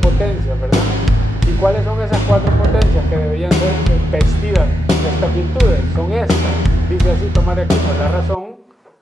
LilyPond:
<<
  \new Staff \with { instrumentName = "Picked electric bass" } { \clef bass \time 4/4 \key fes \lydian \tempo 4 = 86 aes,,8 aes,,8 aes,,8 aes,,8 aes,,8 aes,,8 aes,,8 aes,,8 | ees,8 ees,8 ees,8 ees,8 ees,8 ees,8 ees,8 ees,8 | fes,8 fes,8 fes,8 fes,8 fes,8 fes,8 fes,8 fes,8 | }
  \new DrumStaff \with { instrumentName = "Drums" } \drummode { \time 4/4 <bd cymr>4 <cymr sn tamb>8 bd8 <bd cymr>4 sn16 tommh16 toml16 tomfh16 | <bd cymr>4 <cymr sn tamb>8 bd8 <bd cymr>8 bd8 <cymr sn tamb>4 | <bd cymr>4 <cymr sn tamb>8 bd8 <bd cymr>8 bd8 <cymr sn tamb>4 | }
>>